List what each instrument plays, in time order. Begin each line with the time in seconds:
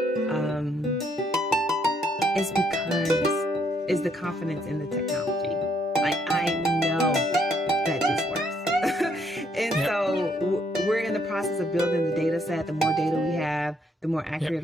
Already playing: steel-string acoustic guitar A3 C4 F#4, resonator guitar played with a steel bar B4
0.15 steel-string acoustic guitar A3
0.49 steel-string acoustic guitar E2
0.84 steel-string acoustic guitar B3
1.00 steel-string acoustic guitar D4
1.18 steel-string acoustic guitar G4
1.34 resonator guitar played with a steel bar B5
1.51 steel-string acoustic guitar E2, resonator guitar played with a steel bar A5
1.69 resonator guitar played with a steel bar B5
1.84 steel-string acoustic guitar D4, resonator guitar played with a steel bar A#5
2.03 resonator guitar played with a steel bar A5
2.19 steel-string acoustic guitar G3, resonator guitar played with a steel bar G5
2.38 resonator guitar played with a steel bar E5
2.51 steel-string acoustic guitar E2
2.55 resonator guitar played with a steel bar G5
2.73 resonator guitar played with a steel bar E5
2.87 steel-string acoustic guitar B3, resonator guitar played with a steel bar D5
3.05 steel-string acoustic guitar D4
3.10 resonator guitar played with a steel bar B4
3.21 steel-string acoustic guitar D4, resonator guitar played with a steel bar G4
3.55 steel-string acoustic guitar E2
3.90 steel-string acoustic guitar D4
4.24 steel-string acoustic guitar G3
4.56 steel-string acoustic guitar E2
4.91 steel-string acoustic guitar B3
5.08 steel-string acoustic guitar D4
5.27 steel-string acoustic guitar G4
5.61 steel-string acoustic guitar E2
5.95 steel-string acoustic guitar D4, resonator guitar played with a steel bar G5
6.12 resonator guitar played with a steel bar E5
6.30 steel-string acoustic guitar G3, resonator guitar played with a steel bar G5
6.47 resonator guitar played with a steel bar E5
6.63 steel-string acoustic guitar E2, resonator guitar played with a steel bar G5
6.82 resonator guitar played with a steel bar E5
6.99 steel-string acoustic guitar B3, resonator guitar played with a steel bar G5
7.14 steel-string acoustic guitar D4, resonator guitar played with a steel bar E5
7.32 steel-string acoustic guitar G4, resonator guitar played with a steel bar G5
7.51 resonator guitar played with a steel bar E5
7.66 steel-string acoustic guitar E2, resonator guitar played with a steel bar G5
7.86 resonator guitar played with a steel bar E5
8.01 steel-string acoustic guitar D4, resonator guitar played with a steel bar G5
8.18 resonator guitar played with a steel bar E5
8.35 steel-string acoustic guitar G3, resonator guitar played with a steel bar E5
8.67 steel-string acoustic guitar E2, resonator guitar played with a steel bar F#5
9.04 steel-string acoustic guitar D4
9.16 resonator guitar played with a steel bar E5
9.37 steel-string acoustic guitar G4
9.71 steel-string acoustic guitar E2, resonator guitar played with a steel bar E5
10.07 steel-string acoustic guitar D4
10.19 resonator guitar played with a steel bar D5
10.41 steel-string acoustic guitar G3
10.75 steel-string acoustic guitar E2, resonator guitar played with a steel bar D5
11.09 steel-string acoustic guitar D4
11.43 steel-string acoustic guitar G4
11.77 steel-string acoustic guitar E2, resonator guitar played with a steel bar B4
12.12 steel-string acoustic guitar D4
12.47 steel-string acoustic guitar G3
12.81 steel-string acoustic guitar A2, resonator guitar played with a steel bar G5
13.15 steel-string acoustic guitar C4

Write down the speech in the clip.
um, is because is the confidence in the technology. Like I know that this works. and yep. so w- we're in the process of building the data set. The more data we have, the more accurate yep.